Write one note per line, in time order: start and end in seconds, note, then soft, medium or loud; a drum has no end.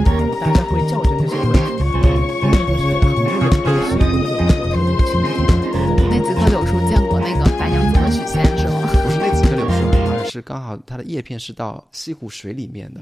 0.05 0.24 D#2 loud
0.05 1.77 D#3 medium
0.05 1.77 G3 medium
0.05 1.77 A#3 medium
0.05 0.26 A#3 medium
0.05 1.77 C#4 medium
0.05 0.20 D#4 medium
0.05 1.77 G4 medium
0.05 0.20 G4 loud
0.05 1.27 A#4 medium
0.05 0.20 C#5 loud
0.05 1.27 A#5 loud
0.05 kick loud
0.05 closed hi-hat medium
0.19 muted clean electric guitar stroke medium
0.19 closed hi-hat medium
0.32 muted clean electric guitar stroke soft
0.32 open hi-hat medium
0.44 0.53 D#3 loud
0.44 0.55 A#3 medium
0.44 0.56 D#4 medium
0.44 0.56 G4 medium
0.44 0.56 C#5 medium
0.44 closed hi-hat medium
0.55 kick loud
0.55 snare loud
0.55 clap loud
0.68 0.78 D#2 medium
0.68 muted clean electric guitar stroke medium
0.68 closed hi-hat medium
0.79 0.99 D#3 medium
0.79 open hi-hat medium
0.93 muted clean electric guitar stroke medium
0.93 closed hi-hat soft
1.04 muted fingered electric bass stroke soft
1.04 muted clean electric guitar stroke soft
1.04 kick loud
1.04 closed hi-hat medium
1.19 1.27 D#3 loud
1.19 muted clean electric guitar stroke soft
1.19 closed hi-hat medium
1.29 1.51 A#3 medium
1.29 1.45 D#4 loud
1.29 1.45 G4 medium
1.29 1.78 C5 medium
1.29 1.78 C6 medium
1.29 open hi-hat medium
1.33 1.44 C#5 medium
1.43 1.51 A#2 medium
1.43 muted clean electric guitar stroke soft
1.43 closed hi-hat medium
1.54 1.65 D#3 loud
1.54 1.75 A#3 medium
1.54 1.69 D#4 medium
1.54 1.69 G4 loud
1.54 1.68 C#5 loud
1.54 kick loud
1.54 snare loud
1.54 clap loud
1.67 muted clean electric guitar stroke soft
1.67 closed hi-hat medium
1.78 1.89 C#2 loud
1.78 4.00 C#3 medium
1.78 7.93 F3 medium
1.78 7.93 G#3 medium
1.78 7.93 C#4 medium
1.78 7.93 F4 medium
1.78 3.97 C#5 medium
1.78 3.97 C#6 loud
1.78 muted clean electric guitar stroke soft
1.78 open hi-hat medium
1.93 2.01 C2 medium
1.93 2.03 C4 medium
1.93 2.03 F4 medium
1.93 2.04 G#4 medium
1.93 2.05 C5 medium
1.93 closed hi-hat soft
2.03 2.21 C#2 loud
2.03 2.24 C4 medium
2.03 2.17 F4 medium
2.03 2.17 G#4 loud
2.03 2.16 C5 medium
2.03 kick loud
2.03 closed hi-hat medium
2.16 muted clean electric guitar stroke soft
2.16 closed hi-hat medium
2.29 muted clean electric guitar stroke soft
2.29 open hi-hat medium
2.41 2.50 C#3 loud
2.41 2.52 C4 medium
2.41 2.53 F4 medium
2.41 2.53 G#4 medium
2.41 2.53 C5 medium
2.41 closed hi-hat medium
2.53 muted clean electric guitar stroke soft
2.53 kick loud
2.53 snare loud
2.53 clap loud
2.67 2.75 C#2 medium
2.67 muted clean electric guitar stroke medium
2.67 closed hi-hat soft
2.78 2.96 C#3 medium
2.78 open hi-hat medium
2.91 muted clean electric guitar stroke medium
2.91 closed hi-hat soft
3.02 3.12 C#3 loud
3.02 muted clean electric guitar stroke soft
3.02 kick loud
3.02 closed hi-hat medium
3.15 3.24 A#2 medium
3.15 muted clean electric guitar stroke soft
3.15 closed hi-hat medium
3.25 3.46 C4 medium
3.25 3.39 F4 medium
3.25 3.39 G#4 loud
3.25 3.39 C5 medium
3.25 open hi-hat medium
3.40 3.49 C3 loud
3.40 3.48 F3 medium
3.40 3.48 C#4 medium
3.40 3.48 G#4 medium
3.40 muted clean electric guitar stroke soft
3.40 closed hi-hat soft
3.51 muted clean electric guitar stroke soft
3.51 kick loud
3.51 snare loud
3.51 clap loud
3.64 3.74 C#3 loud
3.64 3.99 F3 loud
3.64 3.74 C4 medium
3.64 3.99 C#4 loud
3.64 3.75 F4 medium
3.64 3.74 G#4 medium
3.64 3.99 G#4 loud
3.64 3.76 C5 medium
3.64 closed hi-hat soft
3.75 3.96 C4 medium
3.75 3.89 F4 medium
3.75 3.88 G#4 medium
3.75 3.87 C5 medium
3.75 snare soft
3.75 open hi-hat medium
3.88 3.99 E1 medium
3.88 muted clean electric guitar stroke soft
3.88 closed hi-hat soft
3.98 4.19 F1 medium
3.98 5.72 D#3 medium
3.98 4.20 C4 medium
3.98 4.12 D#4 medium
3.98 4.12 G#4 loud
3.98 4.12 C5 loud
3.98 4.73 D#5 medium
3.98 4.74 D#6 medium
3.98 kick loud
3.98 closed hi-hat medium
4.13 muted clean electric guitar stroke soft
4.13 closed hi-hat medium
4.23 muted clean electric guitar stroke soft
4.23 open hi-hat medium
4.39 4.47 F2 loud
4.39 4.49 C4 medium
4.39 4.49 D#4 medium
4.39 4.49 G#4 medium
4.39 4.49 C5 medium
4.39 closed hi-hat soft
4.50 kick loud
4.50 snare loud
4.50 clap loud
4.63 4.72 F1 medium
4.63 muted clean electric guitar stroke soft
4.63 closed hi-hat soft
4.74 4.93 F2 loud
4.74 5.71 C5 loud
4.74 5.72 C6 loud
4.74 open hi-hat medium
4.87 muted clean electric guitar stroke soft
4.87 closed hi-hat soft
4.97 muted clean electric guitar stroke soft
4.97 muted fingered electric bass stroke medium
4.97 kick loud
4.97 closed hi-hat medium
5.12 5.21 F2 medium
5.12 muted clean electric guitar stroke soft
5.12 closed hi-hat medium
5.23 5.44 C4 medium
5.23 5.37 D#4 medium
5.23 5.36 G#4 medium
5.23 5.35 C5 medium
5.23 open hi-hat medium
5.37 5.46 D#2 medium
5.37 muted clean electric guitar stroke soft
5.37 closed hi-hat soft
5.48 5.59 F2 loud
5.48 muted clean electric guitar stroke soft
5.48 kick loud
5.48 snare loud
5.48 clap loud
5.62 5.73 C4 medium
5.62 5.74 D#4 medium
5.62 5.74 G#4 medium
5.62 5.73 C5 medium
5.62 closed hi-hat medium
5.72 5.88 F1 medium
5.72 7.94 C#3 loud
5.72 5.94 G#3 medium
5.72 5.87 C#4 medium
5.72 5.87 F4 medium
5.72 7.42 A#4 medium
5.72 5.86 C5 medium
5.72 7.42 A#5 medium
5.72 snare soft
5.72 open hi-hat medium
5.87 5.96 E1 medium
5.87 muted clean electric guitar stroke soft
5.87 closed hi-hat soft
5.98 6.16 F1 loud
5.98 6.18 G#3 medium
5.98 6.12 C#4 medium
5.98 6.11 F4 medium
5.98 6.11 C5 loud
5.98 kick loud
5.98 closed hi-hat medium
6.11 muted clean electric guitar stroke soft
6.11 closed hi-hat medium
6.22 muted clean electric guitar stroke soft
6.22 open hi-hat medium
6.36 6.45 F2 loud
6.36 6.47 G#3 medium
6.36 6.48 C#4 medium
6.36 6.48 F4 medium
6.36 6.48 C5 medium
6.36 closed hi-hat soft
6.47 kick loud
6.47 snare loud
6.47 clap loud
6.61 6.69 F1 loud
6.61 muted clean electric guitar stroke medium
6.61 closed hi-hat medium
6.71 6.90 F2 loud
6.71 open hi-hat medium
6.84 muted clean electric guitar stroke medium
6.84 closed hi-hat soft
6.96 muted clean electric guitar stroke soft
6.96 kick loud
6.96 closed hi-hat medium
7.10 7.19 F2 medium
7.10 muted clean electric guitar stroke medium
7.10 closed hi-hat medium
7.19 7.41 G#3 medium
7.19 7.34 C#4 medium
7.19 7.34 F4 medium
7.19 7.33 C5 loud
7.19 open hi-hat medium
7.34 7.43 C#2 loud
7.34 muted clean electric guitar stroke soft
7.34 closed hi-hat soft
7.45 7.95 G#4 medium
7.45 7.95 G#5 loud
7.45 muted clean electric guitar stroke soft
7.45 kick loud
7.45 snare loud
7.45 clap loud
7.58 7.68 D#2 medium
7.58 7.69 G#3 soft
7.58 7.70 C#4 medium
7.58 7.71 F4 medium
7.58 7.71 C5 medium
7.58 closed hi-hat medium
7.69 7.81 C#2 medium
7.69 7.91 G#3 medium
7.69 7.83 C#4 medium
7.69 7.83 F4 medium
7.69 7.83 C5 medium
7.69 snare soft
7.69 open hi-hat medium
7.84 7.93 D2 loud
7.84 muted clean electric guitar stroke soft
7.84 closed hi-hat soft
7.94 8.13 D#2 loud
7.94 9.66 D#3 medium
7.94 9.66 G3 medium
7.94 9.66 A#3 medium
7.94 8.16 A#3 loud
7.94 9.66 C#4 medium
7.94 8.10 D#4 loud
7.94 8.68 G4 medium
7.94 8.09 G4 medium
7.94 10.30 A#4 medium
7.94 8.08 C#5 loud
7.94 8.69 G5 loud
7.94 kick loud
7.94 closed hi-hat medium
8.07 muted clean electric guitar stroke soft
8.07 closed hi-hat medium
8.20 muted clean electric guitar stroke soft
8.20 open hi-hat medium
8.33 8.42 D#3 medium
8.33 8.43 A#3 medium
8.33 8.45 D#4 medium
8.33 8.45 G4 medium
8.33 8.45 C#5 medium
8.33 closed hi-hat medium
8.44 muted clean electric guitar stroke medium
8.44 kick loud
8.44 snare loud
8.44 clap loud
8.58 8.66 D#2 medium
8.58 muted clean electric guitar stroke soft
8.58 closed hi-hat medium
8.69 8.87 D#3 loud
8.69 9.66 G4 loud
8.69 9.66 G5 loud
8.69 open hi-hat medium
8.82 muted clean electric guitar stroke medium
8.82 closed hi-hat soft
8.94 muted clean electric guitar stroke medium
8.94 muted fingered electric bass stroke soft
8.94 kick loud
8.94 closed hi-hat medium
9.08 9.16 D#3 medium
9.08 muted clean electric guitar stroke medium
9.08 closed hi-hat medium
9.20 9.40 A#3 medium
9.20 9.34 D#4 medium
9.20 9.33 G4 medium
9.20 9.32 C#5 medium
9.20 open hi-hat medium
9.32 9.40 D#2 medium
9.32 muted clean electric guitar stroke medium
9.32 closed hi-hat soft
9.44 9.54 D#3 medium
9.44 muted clean electric guitar stroke medium
9.44 kick loud
9.44 snare loud
9.44 clap medium
9.57 9.68 A#3 medium
9.57 9.68 D#4 medium
9.57 9.68 G4 medium
9.57 9.70 C#5 medium
9.57 closed hi-hat medium
9.67 9.82 F2 medium
9.67 10.30 F3 loud
9.67 10.30 G#3 medium
9.67 9.89 G#3 medium
9.67 10.30 C4 medium
9.67 10.30 D#4 medium
9.67 9.82 D#4 medium
9.67 9.82 G4 medium
9.67 9.81 C5 medium
9.67 10.30 F5 loud
9.67 snare soft
9.67 open hi-hat medium
9.71 10.30 F4 medium
9.82 9.93 E2 medium
9.82 muted clean electric guitar stroke medium
9.82 closed hi-hat soft
9.93 10.11 F2 loud
9.93 10.13 G#3 medium
9.93 10.08 D#4 medium
9.93 10.07 G4 medium
9.93 10.06 C5 medium
9.93 kick loud
9.93 closed hi-hat medium
10.06 muted clean electric guitar stroke medium
10.06 closed hi-hat medium
10.18 muted clean electric guitar stroke soft
10.18 open hi-hat medium